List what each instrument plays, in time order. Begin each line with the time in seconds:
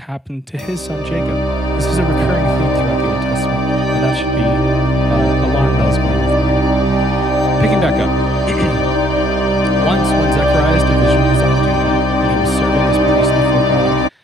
0.57 double bass section C2, synth drone C2, cello section C3, viola section G3 D#4, synth texture D#4 D5 G5, violin section D5, triangle
4.26 synth drone C2, double bass section C2, cello section C3, viola section G3 D#4, synth texture D#4 D5 G5, violin section D5
7.96 synth drone C2, double bass section C2, cello section C3, viola section G3 D#4, synth texture D#4 D5 G5, violin section D5 C6 G6
8.88 violin section D6
11.65 synth drone C2, double bass section C2, cello section C3, viola section G3 D#4, synth texture D#4 D5 G5, violin section D5